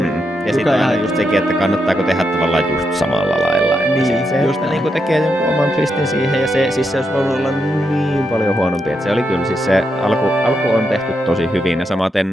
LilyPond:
<<
  \new Staff \with { instrumentName = "Clarinet" } { \time 3/4 \key f \mixolydian \tempo 4 = 61 d''4 c''8 ees''8 f''8 ees''8 | \key g \major d''4 fis''8 b''8 a''4 | g''8 fis''8 e''8 d''8 g''4~ | g''8 r8 a''8 fis''8 e''4 | }
  \new Staff \with { instrumentName = "Alto saxophone" } { \time 3/4 \key f \mixolydian f'8 ees'4. a'4 | \key g \major d''4. r8 c''4 | b'4 b'4 r4 | a'4 d''4 c''4 | }
  \new Staff \with { instrumentName = "Tenor saxophone" } { \time 3/4 \key f \mixolydian d'2 c'4 | \key g \major d16 fis16 a16 c'16 a16 fis16 d16 fis16 a16 c'16 a16 fis16 | d16 g16 b16 d'16 b16 g16 d16 g16 b16 d'16 b16 g16 | e16 a16 c'16 e'16 c'16 a16 e16 a16 c'16 e'16 c'16 a16 | }
  \new Staff \with { instrumentName = "Baritone saxophone" } { \clef bass \time 3/4 \key f \mixolydian f,2. | \key g \major fis,2. | g,2. | c2~ c8 r8 | }
>>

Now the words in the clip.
Mm. Ja sitten aina just sekin, että kannattaako tehdä tavallaan just samalla lailla. Että niin, sit se, just että niin kuin tekee jonkun oman twistin siihen, ja se, siis se olisi voinut olla niin paljon huonompi. Että se oli kyllä, siis se alku, alku on tehty tosi hyvin, ja samaten